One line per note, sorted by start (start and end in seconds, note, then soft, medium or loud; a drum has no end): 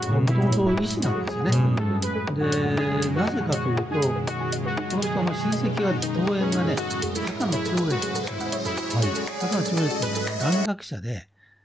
0.00 10.66 F#2 medium
0.00 0.25 A2 medium
0.00 2.73 A2 medium
0.00 10.66 C#3 medium
0.00 0.25 F#3 medium
0.00 2.73 F#3 medium
0.00 0.25 G#3 medium
0.00 2.73 C#4 medium
0.00 0.19 F#4 medium
0.00 2.73 G#4 medium
0.00 0.13 G#4 medium
0.00 open hi-hat loud
0.00 riser medium
0.15 0.22 A4 loud
0.27 0.50 A2 medium
0.27 0.50 F#3 medium
0.27 0.50 G#3 medium
0.27 0.56 E4 loud
0.27 0.32 C#5 loud
0.27 kick loud
0.27 open hi-hat medium
0.40 0.44 F#5 loud
0.52 0.75 A2 medium
0.52 0.75 F#3 medium
0.52 0.75 G#3 medium
0.52 0.63 C#5 loud
0.52 open hi-hat loud
0.65 0.94 E4 loud
0.65 0.76 A4 medium
0.77 2.25 A2 medium
0.77 2.25 F#3 medium
0.77 2.25 G#3 medium
0.77 0.88 F#4 loud
0.77 kick loud
0.90 open hi-hat medium
1.02 1.22 F#4 medium
1.02 1.10 G#4 medium
1.02 open hi-hat loud
1.15 1.22 A4 medium
1.27 1.66 G#4 medium
1.27 1.32 C#5 loud
1.27 kick loud
1.40 1.44 F#5 loud
1.52 1.63 C#5 loud
1.52 open hi-hat loud
1.65 1.72 A4 medium
1.77 1.82 G#4 loud
1.77 1.97 A4 medium
1.77 kick loud
1.90 1.94 F#4 loud
2.02 2.13 G#4 medium
2.02 2.31 B4 medium
2.02 open hi-hat loud
2.15 2.22 A4 loud
2.27 2.50 A2 medium
2.27 2.50 F#3 medium
2.27 2.50 G#3 medium
2.27 2.32 C#5 loud
2.27 kick loud
2.40 2.69 F#4 loud
2.40 2.45 F#5 loud
2.52 2.75 A2 medium
2.52 2.75 F#3 medium
2.52 2.75 G#3 medium
2.52 2.63 C#5 loud
2.52 open hi-hat loud
2.66 2.76 A4 medium
2.77 6.74 F#2 medium
2.77 4.25 B2 medium
2.77 6.74 B2 medium
2.77 4.25 D#3 medium
2.77 4.25 G#3 medium
2.77 6.74 G#3 medium
2.77 2.88 D#4 loud
2.77 4.76 D#4 medium
2.77 10.66 G#4 medium
2.77 3.06 G#4 loud
2.77 kick loud
3.02 3.10 G#4 medium
3.02 open hi-hat loud
3.15 3.44 F#4 loud
3.15 3.22 B4 medium
3.27 3.32 D#5 loud
3.27 kick loud
3.40 3.44 G#5 loud
3.52 3.81 F#4 loud
3.52 3.63 D#5 loud
3.52 open hi-hat loud
3.65 3.72 B4 medium
3.77 3.82 G#4 loud
3.77 kick loud
3.90 3.94 D#4 loud
3.90 4.19 G#4 loud
4.02 4.13 G#4 medium
4.02 open hi-hat loud
4.15 4.22 B4 loud
4.27 4.50 B2 medium
4.27 4.50 D#3 medium
4.27 4.50 G#3 medium
4.27 4.56 F#4 loud
4.27 4.32 D#5 loud
4.27 kick loud
4.27 open hi-hat medium
4.40 4.44 G#5 loud
4.52 4.75 B2 medium
4.52 4.75 D#3 medium
4.52 4.75 G#3 medium
4.52 4.63 D#5 loud
4.52 open hi-hat loud
4.65 4.94 F#4 loud
4.65 4.76 B4 medium
4.77 6.25 B2 medium
4.77 6.25 D#3 medium
4.77 6.25 G#3 medium
4.77 6.75 C#4 medium
4.77 4.88 D#4 loud
4.77 kick loud
4.90 open hi-hat medium
5.02 5.21 G#4 medium
5.02 5.10 G#4 medium
5.02 open hi-hat loud
5.15 5.22 B4 medium
5.27 5.66 G#4 medium
5.27 5.32 D#5 loud
5.27 kick loud
5.40 5.45 G#5 loud
5.52 5.63 D#5 loud
5.52 open hi-hat loud
5.66 5.72 B4 medium
5.77 5.96 F#4 medium
5.77 5.82 G#4 loud
5.77 kick loud
5.90 5.95 D#4 loud
6.02 6.31 D#4 loud
6.02 6.07 B4 medium
6.02 open hi-hat loud
6.15 6.22 B4 medium
6.27 6.50 B2 medium
6.27 6.50 D#3 medium
6.27 6.50 G#3 medium
6.27 6.35 D#4 loud
6.27 kick loud
6.40 6.68 C#4 medium
6.40 6.47 B4 loud
6.52 6.75 B2 medium
6.52 6.75 D#3 medium
6.52 6.75 G#3 medium
6.52 6.63 D#4 loud
6.52 open hi-hat loud
6.65 6.69 G#4 loud
6.77 8.25 A2 medium
6.77 10.66 A2 medium
6.77 8.25 F#3 medium
6.77 10.66 F#3 medium
6.77 8.25 G#3 medium
6.77 10.66 C#4 medium
6.77 7.06 F#4 loud
6.77 6.88 F#4 loud
6.77 kick loud
6.77 shaker medium
6.90 shaker medium
7.02 7.10 G#4 medium
7.02 mid tom medium
7.02 open hi-hat loud
7.15 7.44 E4 loud
7.15 7.22 A4 medium
7.15 shaker medium
7.27 7.32 C#5 loud
7.27 finger snap loud
7.27 kick loud
7.27 shaker medium
7.40 7.45 F#5 loud
7.40 shaker medium
7.52 7.81 E4 medium
7.52 7.63 C#5 loud
7.52 open hi-hat loud
7.65 7.72 A4 medium
7.65 shaker medium
7.77 7.82 G#4 loud
7.77 kick loud
7.77 shaker medium
7.90 8.19 F#4 loud
7.90 7.95 F#4 loud
7.90 shaker medium
8.02 8.13 G#4 medium
8.02 open hi-hat loud
8.15 8.22 A4 loud
8.15 shaker medium
8.27 8.50 A2 medium
8.27 8.50 F#3 medium
8.27 8.50 G#3 medium
8.27 8.56 E4 loud
8.27 8.32 C#5 loud
8.27 finger snap loud
8.27 kick loud
8.27 open hi-hat medium
8.27 shaker medium
8.40 8.45 F#5 loud
8.40 shaker medium
8.52 8.75 A2 medium
8.52 8.75 F#3 medium
8.52 8.75 G#3 medium
8.52 8.63 C#5 loud
8.52 open hi-hat loud
8.65 8.94 E4 loud
8.65 8.76 A4 medium
8.65 mid tom medium
8.65 shaker medium
8.77 10.25 A2 medium
8.77 10.25 F#3 medium
8.77 10.25 G#3 medium
8.77 8.88 F#4 loud
8.77 kick loud
8.77 shaker medium
8.90 open hi-hat medium
8.90 shaker medium
9.02 9.21 F#4 loud
9.02 9.10 G#4 medium
9.02 mid tom medium
9.02 open hi-hat loud
9.15 9.22 A4 medium
9.15 shaker medium
9.27 9.66 G#4 loud
9.27 9.32 C#5 loud
9.27 finger snap loud
9.27 kick loud
9.27 shaker medium
9.40 9.45 F#5 loud
9.40 shaker medium
9.52 9.63 C#5 loud
9.52 open hi-hat loud
9.65 9.72 A4 medium
9.65 shaker medium
9.77 9.82 G#4 loud
9.77 9.97 A4 medium
9.77 kick loud
9.77 shaker medium
9.90 9.94 F#4 loud
9.90 shaker medium
10.02 10.13 G#4 medium
10.02 10.31 B4 loud
10.02 mid tom medium
10.02 open hi-hat loud
10.15 10.22 A4 loud
10.15 shaker medium
10.27 10.50 A2 medium
10.27 10.50 F#3 medium
10.27 10.50 G#3 medium
10.27 10.32 C#5 loud
10.27 finger snap loud
10.27 kick loud
10.27 shaker medium
10.40 10.66 F#4 medium
10.40 10.45 F#5 loud
10.40 shaker medium
10.52 10.66 A2 medium
10.52 10.66 F#3 medium
10.52 10.66 G#3 medium
10.52 10.63 C#5 loud
10.52 open hi-hat loud